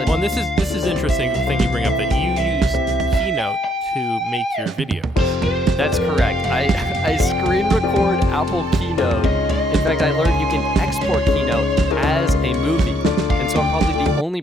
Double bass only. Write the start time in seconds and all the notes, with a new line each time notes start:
0.07 D2
0.33 D2
0.58 D2
0.84 C2
1.35 C2
1.60 C2
1.86 C3
2.11 C2
2.37 C2
2.62 C2
2.88 C2
5.17 F1
5.42 F1
5.68 F1
5.94 F2
6.19 F1
6.44 F1
6.69 F1
6.96 F1
7.20 F1
7.46 F1
7.71 F1
7.97 F2
8.22 F1
8.48 F1
8.73 F1
8.99 F1
9.24 C#2
9.50 C#2
9.75 C#2
10.01 C#3
10.26 C#2
10.51 C#2
10.76 C#2
11.02 C#2
11.27 C#2
11.53 C#2
11.78 C#2
12.04 C#3
12.29 C#2
12.54 C#2
12.80 C#2
13.05 D2
13.56 D2
13.82 D2
14.06 D3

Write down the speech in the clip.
And well, and this is this is interesting thing you bring up that you use Keynote to make your videos. That's correct. I I screen record Apple Keynote. In fact, I learned you can export Keynote as a movie. And so I'm probably the only